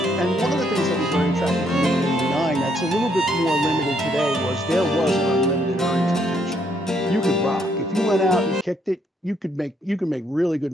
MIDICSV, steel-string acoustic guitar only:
0, 0, Header, 1, 2, 480
1, 0, Start_track
1, 0, Tempo, 359928
1, 49, Time_signature, 3, 2, 24, 8
1, 11480, End_track
2, 0, Start_track
2, 0, Title_t, "Steel-string acoustic guitar"
2, 0, Program_c, 0, 25
2, 52, Note_on_c, 0, 43, 86
2, 513, Note_on_c, 0, 52, 89
2, 527, Note_on_c, 0, 55, 93
2, 535, Note_on_c, 0, 60, 89
2, 543, Note_on_c, 0, 64, 90
2, 760, Note_off_c, 0, 64, 0
2, 768, Note_off_c, 0, 52, 0
2, 775, Note_off_c, 0, 55, 0
2, 776, Note_on_c, 0, 64, 61
2, 779, Note_off_c, 0, 60, 0
2, 803, Note_on_c, 0, 60, 51
2, 967, Note_off_c, 0, 43, 0
2, 996, Note_off_c, 0, 64, 0
2, 1004, Note_on_c, 0, 52, 91
2, 1005, Note_off_c, 0, 60, 0
2, 1015, Note_on_c, 0, 55, 106
2, 1021, Note_on_c, 0, 60, 104
2, 1036, Note_on_c, 0, 64, 103
2, 1240, Note_off_c, 0, 64, 0
2, 1254, Note_off_c, 0, 52, 0
2, 1256, Note_on_c, 0, 64, 71
2, 1259, Note_off_c, 0, 55, 0
2, 1262, Note_off_c, 0, 60, 0
2, 1284, Note_on_c, 0, 60, 55
2, 1476, Note_off_c, 0, 64, 0
2, 1489, Note_on_c, 0, 41, 90
2, 1491, Note_off_c, 0, 60, 0
2, 1952, Note_on_c, 0, 53, 89
2, 1965, Note_on_c, 0, 57, 80
2, 1971, Note_on_c, 0, 60, 93
2, 1982, Note_on_c, 0, 65, 91
2, 2201, Note_off_c, 0, 65, 0
2, 2208, Note_off_c, 0, 53, 0
2, 2215, Note_off_c, 0, 57, 0
2, 2217, Note_on_c, 0, 65, 54
2, 2218, Note_off_c, 0, 60, 0
2, 2247, Note_on_c, 0, 60, 54
2, 2406, Note_off_c, 0, 41, 0
2, 2437, Note_off_c, 0, 65, 0
2, 2442, Note_on_c, 0, 53, 91
2, 2446, Note_off_c, 0, 60, 0
2, 2451, Note_on_c, 0, 57, 106
2, 2462, Note_on_c, 0, 60, 96
2, 2470, Note_on_c, 0, 65, 104
2, 2681, Note_off_c, 0, 65, 0
2, 2693, Note_off_c, 0, 53, 0
2, 2697, Note_on_c, 0, 65, 62
2, 2698, Note_off_c, 0, 57, 0
2, 2703, Note_off_c, 0, 60, 0
2, 2726, Note_on_c, 0, 60, 48
2, 2918, Note_off_c, 0, 65, 0
2, 2920, Note_on_c, 0, 48, 97
2, 2932, Note_off_c, 0, 60, 0
2, 3401, Note_on_c, 0, 45, 82
2, 3842, Note_off_c, 0, 48, 0
2, 3865, Note_off_c, 0, 45, 0
2, 3884, Note_on_c, 0, 46, 89
2, 4346, Note_off_c, 0, 46, 0
2, 4368, Note_on_c, 0, 48, 89
2, 4838, Note_on_c, 0, 46, 86
2, 5286, Note_off_c, 0, 48, 0
2, 5303, Note_off_c, 0, 46, 0
2, 5322, Note_on_c, 0, 45, 101
2, 5785, Note_off_c, 0, 45, 0
2, 5798, Note_on_c, 0, 43, 93
2, 6272, Note_on_c, 0, 55, 77
2, 6284, Note_on_c, 0, 58, 89
2, 6290, Note_on_c, 0, 62, 93
2, 6302, Note_on_c, 0, 67, 86
2, 6721, Note_off_c, 0, 43, 0
2, 6740, Note_off_c, 0, 55, 0
2, 6746, Note_off_c, 0, 58, 0
2, 6749, Note_off_c, 0, 62, 0
2, 6755, Note_off_c, 0, 67, 0
2, 6759, Note_on_c, 0, 55, 100
2, 6769, Note_on_c, 0, 58, 107
2, 6779, Note_on_c, 0, 62, 94
2, 6789, Note_on_c, 0, 67, 115
2, 7223, Note_off_c, 0, 55, 0
2, 7228, Note_off_c, 0, 58, 0
2, 7233, Note_off_c, 0, 62, 0
2, 7238, Note_off_c, 0, 67, 0
2, 7244, Note_on_c, 0, 41, 101
2, 7720, Note_on_c, 0, 53, 82
2, 7730, Note_on_c, 0, 57, 93
2, 7738, Note_on_c, 0, 60, 98
2, 7748, Note_on_c, 0, 65, 107
2, 8163, Note_off_c, 0, 41, 0
2, 8183, Note_off_c, 0, 53, 0
2, 8188, Note_off_c, 0, 57, 0
2, 8192, Note_off_c, 0, 60, 0
2, 8198, Note_off_c, 0, 65, 0
2, 8199, Note_on_c, 0, 53, 84
2, 8207, Note_on_c, 0, 57, 97
2, 8219, Note_on_c, 0, 60, 103
2, 8227, Note_on_c, 0, 65, 108
2, 8444, Note_off_c, 0, 65, 0
2, 8451, Note_off_c, 0, 53, 0
2, 8455, Note_off_c, 0, 57, 0
2, 8460, Note_on_c, 0, 65, 70
2, 8461, Note_off_c, 0, 60, 0
2, 8489, Note_on_c, 0, 60, 51
2, 8679, Note_off_c, 0, 65, 0
2, 8692, Note_on_c, 0, 43, 94
2, 8693, Note_off_c, 0, 60, 0
2, 9157, Note_on_c, 0, 55, 86
2, 9171, Note_on_c, 0, 58, 95
2, 9180, Note_on_c, 0, 62, 92
2, 9190, Note_on_c, 0, 67, 92
2, 9405, Note_off_c, 0, 67, 0
2, 9410, Note_off_c, 0, 55, 0
2, 9417, Note_off_c, 0, 58, 0
2, 9421, Note_off_c, 0, 62, 0
2, 9421, Note_on_c, 0, 67, 55
2, 9445, Note_on_c, 0, 62, 53
2, 9606, Note_off_c, 0, 43, 0
2, 9639, Note_off_c, 0, 67, 0
2, 9642, Note_on_c, 0, 55, 99
2, 9646, Note_off_c, 0, 62, 0
2, 9654, Note_on_c, 0, 58, 95
2, 9662, Note_on_c, 0, 62, 100
2, 9674, Note_on_c, 0, 67, 103
2, 10103, Note_off_c, 0, 55, 0
2, 10109, Note_off_c, 0, 58, 0
2, 10113, Note_off_c, 0, 62, 0
2, 10120, Note_off_c, 0, 67, 0
2, 10132, Note_on_c, 0, 43, 93
2, 10600, Note_on_c, 0, 55, 83
2, 10609, Note_on_c, 0, 58, 84
2, 10620, Note_on_c, 0, 62, 91
2, 10627, Note_on_c, 0, 67, 93
2, 10842, Note_off_c, 0, 67, 0
2, 10851, Note_off_c, 0, 55, 0
2, 10856, Note_off_c, 0, 58, 0
2, 10858, Note_on_c, 0, 67, 57
2, 10861, Note_off_c, 0, 62, 0
2, 10884, Note_on_c, 0, 62, 53
2, 11046, Note_off_c, 0, 43, 0
2, 11076, Note_off_c, 0, 67, 0
2, 11081, Note_on_c, 0, 55, 93
2, 11085, Note_off_c, 0, 62, 0
2, 11092, Note_on_c, 0, 58, 92
2, 11101, Note_on_c, 0, 62, 96
2, 11110, Note_on_c, 0, 67, 101
2, 11480, Note_off_c, 0, 55, 0
2, 11480, Note_off_c, 0, 58, 0
2, 11480, Note_off_c, 0, 62, 0
2, 11480, Note_off_c, 0, 67, 0
2, 11480, End_track
0, 0, End_of_file